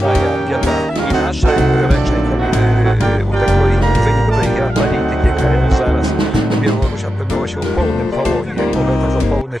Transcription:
Already playing: upright bass G2
0.00 trombone section D#3 A#3 C#4 G4, trumpet section C#5
0.04 trumpet section D#4 A#4 G5
0.14 upright bass F2, hollow-body jazz guitar D#3 A#3 C#4 G4, kick, ride
0.47 trombone section A#3 C#4 G4, trumpet section D#4 A#4 C#5 G5
0.61 upright bass D#2, trombone section C#3 G3 A#3, hollow-body jazz guitar D#3 A#3 C#4 G4, kick, hi-hat pedal, ride
0.65 trumpet section G4 C#5 D#5 A#5
0.89 trumpet section E5
0.95 trumpet section C#4 G4 A#4 F5, trombone section F4, snare, ride
1.08 upright bass D2, hollow-body jazz guitar D3 F#3 C4 D#4, trombone section A3 C4 F#4, kick, ride
1.13 trumpet section D#4 A4 C5 F#5
1.43 trombone section A3 C4 F#4, trumpet section D#4 A4 C5 F#5, muted upright bass stroke, kick
1.56 upright bass C2, hollow-body jazz guitar D3 F#3 C4 D#4, kick, hi-hat pedal, ride
1.90 trombone section F#3 A3 D4, trumpet section C4 F#4 A4 D5, kick, crash
2.04 upright bass A#1, hollow-body jazz guitar D3 F#3 C4 D#4
2.36 trombone section D#3 A3 C4 D4 F#4, trumpet section D#4 A4 C5 F#5
2.52 upright bass A1, hollow-body jazz guitar D3 F#3 C4 D#4, kick, hi-hat pedal, ride
2.84 trombone section A3 C4 F#4, trumpet section D#4 A4 C5 F#5
2.98 upright bass G1, hollow-body jazz guitar G2 F3 A#3 D4, trombone section A#3 D4 G4, trumpet section F4 A#4 D5 G5, kick, ride
3.32 trombone section A#3 D4 G4, trumpet section F4 A#4 D5 G5
3.47 upright bass F1, hollow-body jazz guitar G2 F3 A#3 D4, kick, hi-hat pedal, ride
3.80 trombone section D3 F3 A#3, trumpet section G4 D5 F5 A#5, snare
3.95 upright bass A1, hollow-body jazz guitar G2 F3 A#3 D4, kick, ride
4.27 trombone section A3, trumpet section F4 A#4 D5 A5
4.41 upright bass A#1, hollow-body jazz guitar G2 F3 A#3 D4, trombone section A#3 D4 G4, trumpet section G5, kick, hi-hat pedal, ride
4.45 trumpet section F4 A#4 D5
4.69 trumpet section F5
4.75 trombone section A3 C4 D#4 F#4 D5, trumpet section D#4 A4 F#5, snare, ride
4.79 trumpet section C5
4.90 upright bass D2, hollow-body jazz guitar D3 F#3 C4 D#4
5.24 kick
5.38 upright bass C2, hollow-body jazz guitar D3 F#3 C4 D#4, kick, hi-hat pedal, ride
5.70 trombone section D#3 C4 D4 F#4, kick, ride
5.86 upright bass D2, hollow-body jazz guitar D3 F#3 C4 D#4
6.02 snare
6.19 snare
6.33 upright bass A2, hollow-body jazz guitar D3 F#3 C4 D#4, snare, hi-hat pedal
6.50 snare
6.66 snare
6.81 hollow-body jazz guitar G2 F3 A#3 D4, upright bass G2, kick, crash
7.29 upright bass F2, hollow-body jazz guitar G2 F3 A#3 D4, saxophone section F3 A#3 D4 A4, kick, hi-hat pedal, ride
7.62 saxophone section G3 D4 F4 A#4, snare, ride
7.77 upright bass D#2, hollow-body jazz guitar G2 F3 A#3 D4, saxophone section A3 D4 F4 C5, kick
8.09 saxophone section A#3 F4 G4 D5, muted upright bass stroke
8.25 upright bass D2, hollow-body jazz guitar G2 F3 A#3 D4, saxophone section A3 D4 F4 C5, kick, hi-hat pedal, ride
8.56 grand piano G3 C4 D#4 F4 A#4, saxophone section A#3 F4 G4 D5, ride
8.73 upright bass C2, hollow-body jazz guitar C3 G3 A#3 D#4, saxophone section C4 G4 A#4 D#5, kick, ride
9.20 upright bass G1, hollow-body jazz guitar C3 G3 A#3 D#4, saxophone section A#3 D#4 G4 C5, kick, hi-hat pedal, ride

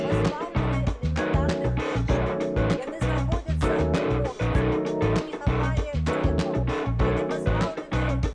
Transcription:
Already playing: tonewheel organ D#3 F#3 A3 C#4
0.10 fingered electric bass A1, overdriven electric guitar C#4 D#4 A4, closed hi-hat
0.25 snare, clap
0.41 muted overdriven electric guitar stroke, closed hi-hat
0.55 fingered electric bass B1, overdriven electric guitar C#4 D#4 A4, kick, closed hi-hat
0.72 muted overdriven electric guitar stroke, closed hi-hat
0.86 muted fingered electric bass stroke, muted overdriven electric guitar stroke, kick, closed hi-hat
1.03 fingered electric bass D#2, snare, closed hi-hat
1.17 tonewheel organ D#3 F#3 A3 C#4, overdriven electric guitar C#4 D#4 B4, clap, closed hi-hat
1.33 fingered electric bass D#2, muted overdriven electric guitar stroke, kick, snare, closed hi-hat
1.48 muted fingered electric bass stroke, snare, clap
1.64 fingered electric bass B1, muted overdriven electric guitar stroke, closed hi-hat
1.77 overdriven electric guitar C#4 D#4 A4, open hi-hat
1.95 fingered electric bass A#1, muted overdriven electric guitar stroke, closed hi-hat
2.09 fingered electric bass B1, tonewheel organ D#3 F#3 A3 C#4, overdriven electric guitar C#4 D#4 A4, kick, closed hi-hat
2.26 closed hi-hat
2.40 muted overdriven electric guitar stroke, closed hi-hat
2.56 fingered electric bass A1, overdriven electric guitar C#4 D#4 B4, kick, closed hi-hat
2.71 snare, clap
2.86 muted overdriven electric guitar stroke, closed hi-hat
3.01 fingered electric bass B1, overdriven electric guitar C#4 D#4 B4, closed hi-hat
3.17 muted overdriven electric guitar stroke, closed hi-hat
3.32 muted overdriven electric guitar stroke, kick, closed hi-hat
3.48 fingered electric bass D#2, snare, closed hi-hat
3.62 tonewheel organ D#3 F#3 A3 B3, overdriven electric guitar C#4 D#4 A4, kick, clap, closed hi-hat
3.71 tonewheel organ C#4
3.78 fingered electric bass D#2, muted overdriven electric guitar stroke, snare, closed hi-hat
3.94 overdriven electric guitar C#4 D#4 A4, snare, clap
4.10 fingered electric bass B1, closed hi-hat
4.25 muted overdriven electric guitar stroke, open hi-hat
4.40 fingered electric bass A#1, overdriven electric guitar C#4 D#4 B4, closed hi-hat
4.54 fingered electric bass B1, tonewheel organ D#3 F#3 A3 C#4, overdriven electric guitar C#4 D#4 A4, kick, closed hi-hat
4.62 tonewheel organ D#4
4.72 closed hi-hat
4.85 muted overdriven electric guitar stroke, closed hi-hat
5.01 fingered electric bass A1, overdriven electric guitar C#4 D#4 A4, closed hi-hat
5.16 snare, clap
5.32 muted overdriven electric guitar stroke, closed hi-hat
5.47 fingered electric bass B1, overdriven electric guitar C#4 D#4 A4, kick, closed hi-hat
5.63 muted overdriven electric guitar stroke, closed hi-hat
5.77 muted fingered electric bass stroke, muted overdriven electric guitar stroke, kick, closed hi-hat
5.93 fingered electric bass D#2, snare, closed hi-hat
6.07 tonewheel organ D#3 F#3 A3 B3, overdriven electric guitar C#4 D#4 B4, clap, closed hi-hat
6.16 tonewheel organ C#4
6.23 fingered electric bass D#2, muted overdriven electric guitar stroke, kick, snare, closed hi-hat
6.38 muted fingered electric bass stroke, snare, clap
6.54 fingered electric bass B1, muted overdriven electric guitar stroke, closed hi-hat
6.68 overdriven electric guitar C#4 D#4 A4, open hi-hat
6.85 fingered electric bass A#1, muted overdriven electric guitar stroke, closed hi-hat
6.99 fingered electric bass B1, tonewheel organ D#3 F#3 A3 B3, overdriven electric guitar C#4 D#4 A4, kick, closed hi-hat
7.08 tonewheel organ C#4
7.17 closed hi-hat
7.30 muted overdriven electric guitar stroke, closed hi-hat
7.46 fingered electric bass A1, overdriven electric guitar C#4 D#4 B4, kick, closed hi-hat
7.61 snare, clap
7.77 muted overdriven electric guitar stroke, closed hi-hat
7.92 fingered electric bass B1, overdriven electric guitar C#4 D#4 B4, closed hi-hat
8.09 muted overdriven electric guitar stroke, closed hi-hat
8.23 muted fingered electric bass stroke, muted overdriven electric guitar stroke, kick, closed hi-hat

